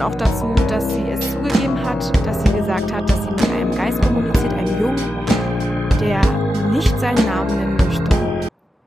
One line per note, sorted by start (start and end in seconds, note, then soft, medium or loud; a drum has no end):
0.00 0.21 A#1 medium
0.00 0.59 B2 medium
0.00 0.55 D#3 medium
0.00 0.55 B3 medium
0.00 0.59 B3 medium
0.00 0.59 D#4 medium
0.00 0.11 A#4 medium
0.00 0.27 C#5 medium
0.10 0.26 A#4 medium
0.10 0.25 F#5 medium
0.25 0.55 B1 medium
0.25 0.41 C#5 medium
0.25 0.41 A#5 medium
0.25 kick medium
0.25 closed hi-hat medium
0.41 0.72 D#5 medium
0.41 0.71 B5 medium
0.55 1.47 C2 medium
0.55 1.47 C3 medium
0.55 2.44 E3 medium
0.55 1.28 C4 medium
0.55 2.44 C4 medium
0.55 1.28 E4 medium
0.55 1.29 A#4 medium
0.55 0.64 C5 medium
0.55 kick medium
0.55 closed hi-hat medium
0.65 1.33 C#5 medium
0.89 closed hi-hat soft
1.21 closed hi-hat medium
1.51 2.10 A#1 medium
1.51 1.67 G5 soft
1.51 1.67 E6 medium
1.51 clap medium
1.51 closed hi-hat medium
1.55 snare loud
1.68 1.83 E5 medium
1.68 1.82 C#6 medium
1.83 1.99 C#5 medium
1.83 1.98 A#5 medium
1.83 closed hi-hat soft
1.99 2.29 A#4 medium
1.99 2.29 G5 medium
2.14 2.43 E1 medium
2.14 kick medium
2.14 closed hi-hat medium
2.31 2.46 G4 soft
2.31 2.61 E5 medium
2.45 3.36 F1 medium
2.45 3.39 F3 medium
2.45 3.38 G#3 medium
2.45 3.17 G#3 medium
2.45 3.39 D#4 medium
2.45 3.17 F4 medium
2.45 3.39 G4 medium
2.45 3.18 G4 medium
2.45 2.54 D5 medium
2.45 kick loud
2.45 closed hi-hat medium
2.55 3.22 D#5 medium
2.78 closed hi-hat medium
3.09 kick medium
3.09 closed hi-hat medium
3.39 3.99 A#1 medium
3.39 5.26 D#3 medium
3.39 5.26 A#3 medium
3.39 4.31 A#3 medium
3.39 4.11 C4 medium
3.39 4.33 C4 medium
3.39 4.33 G#4 medium
3.39 4.12 G#4 medium
3.39 4.12 A#4 medium
3.39 clap medium
3.39 closed hi-hat loud
3.43 4.13 D#5 medium
3.43 snare loud
3.72 closed hi-hat soft
4.03 4.32 A1 medium
4.03 kick medium
4.03 closed hi-hat medium
4.34 5.24 A#1 medium
4.34 5.25 A#2 medium
4.34 5.27 G3 medium
4.34 5.05 D#4 medium
4.34 5.06 G4 medium
4.34 5.07 A#4 medium
4.34 4.42 F#5 medium
4.34 6.21 G5 medium
4.34 kick medium
4.34 closed hi-hat medium
4.44 5.11 G5 loud
4.66 closed hi-hat soft
4.97 closed hi-hat medium
5.27 5.87 A#1 medium
5.27 6.19 A#2 medium
5.27 6.22 D3 medium
5.27 6.21 G#3 medium
5.27 5.99 D4 medium
5.27 6.00 G#4 medium
5.27 8.08 C5 medium
5.27 6.00 C5 medium
5.27 6.01 G5 medium
5.27 snare loud
5.27 clap medium
5.27 closed hi-hat medium
5.60 closed hi-hat soft
5.91 6.20 G1 medium
5.91 kick medium
5.91 closed hi-hat medium
6.21 7.13 G#1 medium
6.21 7.13 G#2 medium
6.21 7.16 G#3 medium
6.21 7.16 A#3 medium
6.21 6.93 C4 medium
6.21 6.94 G#4 medium
6.21 7.16 G#4 medium
6.21 6.95 A#4 medium
6.21 6.95 G5 medium
6.21 kick loud
6.21 closed hi-hat medium
6.54 closed hi-hat soft
6.86 kick medium
6.86 closed hi-hat medium
7.15 7.75 C2 medium
7.15 8.07 C3 medium
7.15 8.10 E3 medium
7.15 7.87 C#4 medium
7.15 8.10 C#4 medium
7.15 7.88 A#4 medium
7.15 8.10 A#4 medium
7.15 7.88 C5 medium
7.15 7.89 E5 medium
7.15 clap medium
7.15 closed hi-hat loud
7.19 snare loud
7.49 closed hi-hat soft
7.79 8.08 E1 medium
7.79 kick loud
7.79 closed hi-hat medium
8.10 8.49 F1 loud
8.10 8.49 F3 medium
8.10 8.49 G#3 medium
8.10 8.49 D#4 medium
8.10 8.49 F4 medium
8.10 8.49 G#4 medium
8.10 8.49 D#5 medium
8.10 8.49 G5 medium
8.10 kick loud
8.10 closed hi-hat medium
8.42 closed hi-hat medium